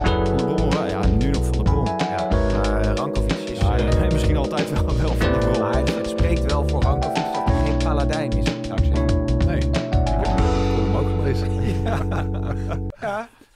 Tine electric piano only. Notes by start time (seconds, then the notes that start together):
Already playing: D5 F#5
0.04 F#3 E4 G#4 A4 B4
1.67 G#5 B5
1.86 E5 G#5
2.00 F#5
2.18 C#5 E5
2.30 G#3 D#4 F#4 A#4 B4 C#5
3.78 G#3 D#4 F#4 A#4 B4 D5
3.88 D#5
5.21 A3 E4 G4 B4 C5 D5
6.84 D5 F#5
7.02 E5 G5
7.16 F#5 A5
7.34 G5 B5
7.46 B2 A3 C#4 E4 C#5
7.54 D4
8.94 B2 A3 D4 E4 C#5
9.73 C#5 E5
9.92 D5 F#5
10.06 E5 G#5
10.25 F#5 A5
10.32 F#3 C#4
10.37 E4 G#4
10.42 A4 B4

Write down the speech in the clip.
Van de Brom, ja, nu nog van de Brom. Ja. Ja. Maar Rankovic is... Ja, eh, misschien altijd wel, wel van de Brom. maar het, het spreekt wel voor Rankovic dat hij geen paladijn is, zou ik zeggen. Nee, ik, heb, ik heb de column ook gelezen. Ja.